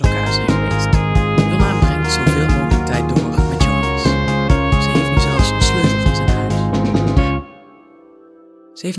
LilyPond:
<<
  \new Staff \with { instrumentName = "Trumpet" } { \time 4/4 \key des \major \tempo 4 = 135 c''4 bes'4 aes'2 | f'2. r4 | des''4 c''4 des''2 | c''2. r4 |
des''8 r2. r8 | }
  \new Staff \with { instrumentName = "Clean electric guitar" } { \time 4/4 \key des \major <ees' aes'>8 <ges' bes'>8 <aes' c''>8 <f' aes'>8 <ees' bes'>8 <f' aes'>4 <ges' bes'>8 | <f' aes'>8 <ges' bes'>8 <ges' c''>8 <f' aes'>8 <ges' bes'>8 <f' aes'>4 <ges' bes'>8 | <f' aes'>8 <ges' bes'>8 <aes' c''>8 <f' aes'>8 <f' bes'>8 <f' aes'>4 <ges' bes'>8 | <ees' aes'>8 <ges' bes'>8 <aes' c''>8 <f' aes'>8 <ees' ges'>8 <f' aes'>4 <f' aes'>8 |
f'8 r2. r8 | }
  \new Staff \with { instrumentName = "Clean electric guitar" } { \time 4/4 \key des \major <aes, ees aes c' ees'>8 <aes c' ees'>8 <aes, ees aes c' ees'>8 <aes c' ees'>8 <ees aes c' ees'>8 <aes c' ees'>8 <aes, ees aes c' ees'>8 <aes c' ees'>8 | <ees ges bes f'>8 <ges bes f'>8 <ees ges bes f'>8 <ges bes f'>8 <ees ges bes f'>8 <ges bes f'>8 <ees ges bes f'>8 <ges bes f'>8 | <des aes des' f'>8 <aes des' f'>8 <des aes des' f'>8 <aes des' f'>8 <des aes des' f'>8 <aes des' f'>8 <des aes des' f'>8 <aes des' f'>8 | <aes, ees aes c' ees'>8 <aes c' ees'>8 <aes, ees aes c' ees'>8 <aes c' ees'>8 <ees aes c' ees'>8 <aes c' ees'>8 <aes, ees aes c' ees'>8 <aes c' ees'>8 |
<des aes des' f'>8 r2. r8 | }
  \new Staff \with { instrumentName = "Picked electric bass" } { \clef bass \time 4/4 \key des \major aes,,4 aes,,8 aes,,8 aes,,8 aes,,8 aes,,8 aes,,8 | ees,4 ees,8 ees,8 ees,8 ees,8 ees,8 ees,8 | des,4 des,8 des,8 des,8 des,8 des,8 des,8 | aes,,4 aes,,8 aes,,8 aes,,8 aes,,8 aes,,8 aes,,8 |
des,8 r2. r8 | }
  \new DrumStaff \with { instrumentName = "Drums" } \drummode { \time 4/4 <hh bd>8 hh8 <hh sn>8 hh8 <hh bd sn>8 <hh bd>8 <hh sn>8 <hho bd>8 | <hh bd>8 hh8 <hh sn>8 <hh bd>8 <hh bd sn>8 hh8 <hh sn>8 <hho bd>8 | <hh bd>8 hh8 <hh sn>8 hh8 <hh bd sn>8 <hh bd>8 <hh sn>8 <hho bd>8 | <hh bd>8 <hh bd>8 <hh sn>8 <hh bd>8 <hh bd sn>8 hh8 sn16 sn16 sn16 sn16 |
<cymc bd>4 r4 r4 r4 | }
>>